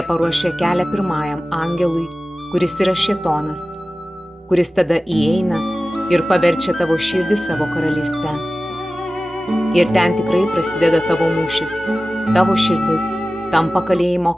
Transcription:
Already playing: E2 A3 C#4 E4 E6
0.22 D3 F#6
0.61 A3 D4 F#4 E6
1.00 D4 E6
1.60 D6
1.77 C#6
2.38 D6
2.57 E2 E6
2.97 G3 B3 G4
3.39 B3
5.11 A2 C#4
5.53 C#4 D6
5.74 C#6
5.93 E4 E6
6.34 C#4
6.71 E4 G6
7.12 B3 C#4 E4
7.51 B2 D4 F#6
7.92 D4
8.13 D6
8.30 F#4 D6
8.70 D4
8.91 C#6
9.02 C#6
9.08 B5
9.47 A3 D4 F#4
9.86 A2 A4
10.26 C#4 C#6
10.47 E6
10.66 F#4 F#6
11.06 C#4
11.46 F#6
11.69 F#6 G6
11.86 A3 C#4 F#4
11.96 E6
12.00 F#6
12.26 A2 G4 E6
12.68 C#4
13.09 G4 E6
13.55 C#4
13.95 C#6

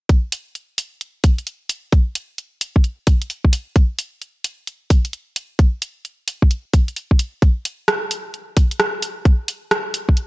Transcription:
0.09 kick, closed hi-hat
0.32 open hi-hat
0.55 closed hi-hat
0.78 open hi-hat
1.01 closed hi-hat
1.24 kick, open hi-hat
1.38 closed hi-hat
1.47 closed hi-hat
1.69 open hi-hat
1.92 kick, closed hi-hat
2.15 open hi-hat
2.38 closed hi-hat
2.61 open hi-hat
2.76 kick
2.84 closed hi-hat
3.07 kick, open hi-hat
3.22 closed hi-hat
3.30 open hi-hat
3.45 kick
3.53 open hi-hat
3.76 kick, closed hi-hat
3.99 open hi-hat
4.21 closed hi-hat
4.44 open hi-hat
4.67 closed hi-hat
4.90 kick, open hi-hat
5.05 closed hi-hat
5.13 closed hi-hat
5.36 open hi-hat
5.59 kick, closed hi-hat
5.82 open hi-hat
6.05 closed hi-hat
6.28 open hi-hat
6.42 kick
6.51 closed hi-hat
6.73 kick, open hi-hat
6.88 closed hi-hat
6.96 open hi-hat
7.11 kick
7.19 open hi-hat
7.42 kick, closed hi-hat
7.65 open hi-hat
7.88 cross-stick, closed hi-hat
8.11 open hi-hat
8.34 closed hi-hat
8.57 kick, open hi-hat
8.71 closed hi-hat
8.80 cross-stick, closed hi-hat
9.02 open hi-hat
9.25 kick, closed hi-hat
9.48 open hi-hat
9.71 cross-stick, closed hi-hat
9.94 open hi-hat
10.09 kick
10.17 closed hi-hat

